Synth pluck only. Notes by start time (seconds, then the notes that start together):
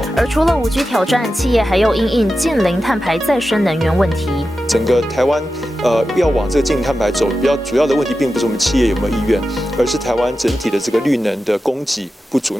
0.17 G#4
0.48 A#4
0.94 G#4
1.24 F4
1.85 C#5
2.30 D#5
2.60 C#5
3.06 D#5
3.21 C#5
3.51 A#4
3.81 A#4
4.28 G#4
4.58 A#4
4.72 A#4
5.02 G#4
5.33 A#4
5.79 G#4
6.09 F#4
6.70 C#5
7.14 D#5
7.45 C#5
7.91 D#5
8.05 C#5
8.36 A#4
8.66 A#4
9.13 G#4
9.43 A#4
9.57 A#4
9.87 G#4
10.18 A#4
10.64 G#4
10.94 F4